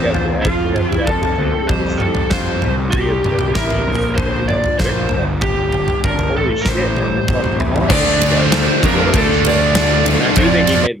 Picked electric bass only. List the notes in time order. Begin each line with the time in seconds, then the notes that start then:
Already playing: E2
0.45 F2
1.08 F2
1.38 D2
1.69 F2
2.31 F2
2.64 C2
2.93 C2
3.25 C2
3.56 A1
3.87 A#1
4.79 A#1
5.12 G1
6.04 G1
6.37 A1
6.66 A1
7.29 A1
7.60 E2
7.90 D2
8.83 F2
9.14 D2
10.37 F2